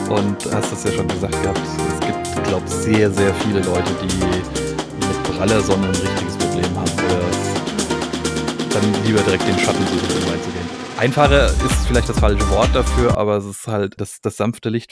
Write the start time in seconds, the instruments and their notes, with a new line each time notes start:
Already playing: grand piano G2 D3 G3 B3 B4, analog synth pad G2 G3 B3 D4 D5, supersaw synth D4 G4 B4
0.06 alto saxophone F4, closed hi-hat
0.17 analog synth pad D#2 D#3 A#3 F4 A#4, grand piano D#3 F3 A#3 F4, supersaw synth D#4 F4 A#4, kick, snare, closed hi-hat
0.29 closed hi-hat
0.40 open hi-hat
0.51 grand piano D#3 F3 A#3 F4, supersaw synth D#4 F4 A#4, closed hi-hat
0.63 kick, snare, closed hi-hat
0.75 closed hi-hat
0.86 grand piano D#3 F3 A#3 F4, alto saxophone A#4, open hi-hat
0.98 closed hi-hat
1.09 kick, snare, closed hi-hat
1.20 grand piano D#3 F3 A#3 F4, closed hi-hat
1.32 supersaw synth D#4 F4 A#4, alto saxophone G4, open hi-hat
1.44 alto saxophone G4, closed hi-hat
1.55 grand piano D#3 F3 A#3 G4, supersaw synth D#4 F4 A#4, kick, snare, closed hi-hat
1.67 closed hi-hat
1.79 supersaw synth D#4 F4 A#4, alto saxophone G4, open hi-hat
1.90 closed hi-hat
2.01 analog synth pad F2 C3 G#3 D#4 G4, grand piano D#3 G#3 C4 F4, supersaw synth C4 D#4 F4 G#4 D#5, alto saxophone F4, kick, snare, closed hi-hat
2.13 closed hi-hat
2.25 open hi-hat
2.36 grand piano D#3 G#3 C4 F4, supersaw synth C4 D#4 F4 G#4 D#5, alto saxophone G4, closed hi-hat
2.48 kick, snare, closed hi-hat
2.59 closed hi-hat
2.70 grand piano D#3 G#3 C4 F4, alto saxophone A#4, open hi-hat
2.83 closed hi-hat
2.94 kick, snare, closed hi-hat
3.05 grand piano D#3 G#3 C4 F4, closed hi-hat
3.17 supersaw synth C4 D#4 F4 G#4 F5, open hi-hat
3.29 closed hi-hat
3.40 grand piano D#3 G#3 C4 D#4, supersaw synth C4 D#4 F4 G#4 G5, kick, snare, closed hi-hat
3.51 grand piano D#3 G#3 C4 F4, closed hi-hat
3.63 open hi-hat
3.75 supersaw synth C4 D#4 F4 G#4 F5, closed hi-hat
3.86 analog synth pad C2 D#3 D4, grand piano D#3 C4 D4 G4, supersaw synth C4 D4 D#4 G4 D5, kick, snare, closed hi-hat, riser, shaker
3.98 closed hi-hat
4.09 snare, open hi-hat, shaker
4.20 grand piano D#3 C4 D4 G4, supersaw synth C4 D4 D#4 G4 D5, closed hi-hat, shaker
4.32 kick, snare, closed hi-hat, shaker
4.44 closed hi-hat, shaker
4.55 grand piano D#3 C4 D4 G4, alto saxophone A#4, snare, open hi-hat, shaker
4.67 closed hi-hat, shaker
4.79 kick, snare, closed hi-hat, shaker
4.90 grand piano D#3 C4 D4 G4, closed hi-hat
5.02 supersaw synth C4 D4 D#4 G4 D5, alto saxophone G4, snare, open hi-hat, shaker
5.13 alto saxophone G4, closed hi-hat, shaker
5.24 grand piano D#3 C4 D4 A#4, supersaw synth C4 D4 D#4 G4 D5, kick, snare, closed hi-hat, shaker
5.36 closed hi-hat
5.48 supersaw synth C4 D4 D#4 G4 D5, snare, open hi-hat, shaker
5.59 closed hi-hat, shaker
5.70 grand piano G2 D3 G3 B3 G4, analog synth pad G2 D3 B3 D5, supersaw synth D4 G4 B4, kick, snare, closed hi-hat, shaker
5.83 alto saxophone B4, closed hi-hat
5.94 snare, open hi-hat, shaker
6.05 grand piano G2 D3 G3 B3 G4, supersaw synth D4 G4 B4, closed hi-hat, shaker
6.17 kick, snare, closed hi-hat, shaker
6.29 closed hi-hat, shaker
6.40 grand piano G2 D3 G3 B3 G4, alto saxophone F4, snare, open hi-hat, shaker
6.52 closed hi-hat, shaker
6.63 kick, snare, closed hi-hat, shaker
6.74 grand piano G2 D3 G3 B3 G4, closed hi-hat
6.86 snare, open hi-hat, shaker
6.98 supersaw synth D4 G4 B4, alto saxophone F4, closed hi-hat, shaker
7.09 grand piano G2 D3 G3 B3 B4, kick, snare, closed hi-hat, shaker
7.21 supersaw synth D4 G4 B4, closed hi-hat
7.32 alto saxophone F4, snare, open hi-hat, shaker
7.44 alto saxophone F4, closed hi-hat, shaker
7.55 analog synth pad D#2 D#3 A#3 F4 A#4, grand piano D#3 F3 A#3 F4, supersaw synth D#4 F4 A#4, kick, snare, closed hi-hat, shaker
7.67 snare, closed hi-hat
7.79 snare, open hi-hat, shaker
7.90 grand piano D#3 F3 A#3 F4, supersaw synth D#4 F4 A#4, snare, closed hi-hat, shaker
8.02 kick, snare, closed hi-hat, shaker
8.13 snare, closed hi-hat, shaker
8.24 grand piano D#3 F3 A#3 F4, alto saxophone A#4, snare, open hi-hat, shaker
8.36 snare, closed hi-hat, shaker
8.48 kick, snare, closed hi-hat, shaker
8.59 grand piano D#3 F3 A#3 F4, snare, closed hi-hat
8.71 supersaw synth D#4 F4 A#4, alto saxophone G4, snare, open hi-hat, shaker
8.83 alto saxophone G4, snare, closed hi-hat, shaker
8.93 grand piano D#3 F3 A#3 G4, supersaw synth D#4 F4 A#4, kick, snare, closed hi-hat, shaker
9.06 snare, closed hi-hat
9.17 supersaw synth D#4 F4 A#4, alto saxophone G4, snare, open hi-hat, shaker
9.29 snare, closed hi-hat, shaker
9.40 analog synth pad F2 F3 G#3 D#4 G4, grand piano D#3 G#3 C4 F4, supersaw synth C4 D#4 F4 G#4 D#5, alto saxophone F4, kick, snare, closed hi-hat, shaker
9.46 snare
9.52 snare, closed hi-hat
9.58 snare
9.63 snare, open hi-hat, shaker
9.69 snare
9.74 grand piano D#3 G#3 C4 F4, supersaw synth C4 D#4 F4 G#4 D#5, alto saxophone G4, snare, closed hi-hat, shaker
9.81 snare
9.86 kick, snare, closed hi-hat, shaker
9.92 snare
9.98 snare, closed hi-hat, shaker
10.04 snare
10.09 grand piano D#3 G#3 C4 F4, alto saxophone A#4, snare, open hi-hat, shaker
10.15 snare
10.21 snare, closed hi-hat, shaker
10.27 snare
11.25 sub bass C2, analog synth pad C3 C4 D4 D#4 G4, supersaw synth C4 D4 D#4 G4 D5, digital synth lead D6, kick, closed hi-hat, crash, impact, shaker
11.36 closed hi-hat
11.48 sub bass C2, open hi-hat, shaker
11.59 supersaw synth C4 D4 D#4 G4 D5, digital synth lead D6, closed hi-hat, shaker
11.71 sub bass C2, kick, clap, closed hi-hat, shaker
11.83 closed hi-hat, shaker
11.94 sub bass C2, open hi-hat, shaker
12.06 closed hi-hat, shaker
12.17 sub bass C2, kick, closed hi-hat, shaker
12.29 closed hi-hat
12.40 sub bass C2, supersaw synth C4 D4 D#4 G4 D5, digital synth lead D6, open hi-hat, shaker
12.52 closed hi-hat, shaker
12.63 sub bass C2, supersaw synth C4 D4 D#4 G4 D5, digital synth lead D6, kick, clap, closed hi-hat, shaker
12.75 closed hi-hat
12.86 sub bass C2, supersaw synth C4 D4 D#4 G4 D5, digital synth lead D6, open hi-hat, shaker
12.98 closed hi-hat, shaker
13.09 sub bass G1, analog synth pad G3 B3, supersaw synth D4 G4 B4, digital synth lead B5, kick, closed hi-hat, shaker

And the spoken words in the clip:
Und hast das ja schon gesagt gehabt. Es gibt, glaube ich, sehr, sehr viele Leute, die mit praller Sonne ein richtiges Problem haben oder es, ja. äh, dann lieber direkt den Schatten suchen, um reinzugehen. Einfacher ist vielleicht das falsche Wort dafür, aber es ist halt, das, das sanfte Licht